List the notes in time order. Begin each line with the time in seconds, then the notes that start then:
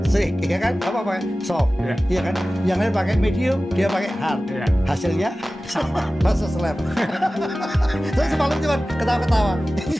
Already playing: F#2
0.04 F#3 G#3 A#3 C#4 F4 A#4 F5 G#5, kick, closed hi-hat
0.44 closed hi-hat
0.63 F#2, closed hi-hat
0.82 clap, closed hi-hat
1.19 G#3 A#3 C#4 F#4, closed hi-hat
1.41 closed hi-hat
1.59 muted fingered electric bass stroke, kick, closed hi-hat
1.79 A#2
1.98 kick, closed hi-hat
2.17 F#2, clap, closed hi-hat
2.37 clap, closed hi-hat
2.56 closed hi-hat
2.75 F#2, closed hi-hat
2.94 closed hi-hat
3.12 G#3 A#3 C#4 F4, kick, closed hi-hat
3.52 closed hi-hat
3.71 F#2, closed hi-hat
3.90 clap, closed hi-hat
4.09 clap, closed hi-hat
4.27 G#3 A#3 C#4 F#4, closed hi-hat
4.48 closed hi-hat
4.67 F#2, kick, closed hi-hat
5.05 F#2, closed hi-hat
5.25 closed hi-hat
5.44 clap, closed hi-hat
5.63 closed hi-hat
5.82 D#2, closed hi-hat
6.02 closed hi-hat
6.19 G3 A#3 C4 D#4 F4 C5 G5, kick, closed hi-hat
6.59 closed hi-hat
6.78 D#2, closed hi-hat
6.98 clap, closed hi-hat
7.34 G3 A#3 C4 G4, closed hi-hat
7.55 D#4, closed hi-hat
7.75 muted fingered electric bass stroke, kick, closed hi-hat
7.94 G2
8.13 G4, kick, closed hi-hat
8.32 D#2 G4, clap, closed hi-hat
8.52 clap, closed hi-hat
8.71 closed hi-hat
8.89 D#2 A#4, closed hi-hat
9.09 closed hi-hat
9.27 G3 A#3 C4 F4, kick, closed hi-hat
9.67 closed hi-hat
9.86 D#2, closed hi-hat